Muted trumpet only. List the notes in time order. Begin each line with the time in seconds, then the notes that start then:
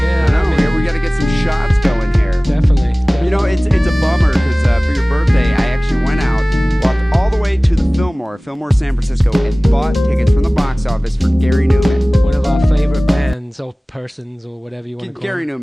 Already playing: A#4
0.29 G#4
0.91 G4
1.23 G#4
1.84 F4
3.72 D5
4.35 C5
4.98 A#4
5.30 G#4
5.92 G4
6.23 A4
6.85 G4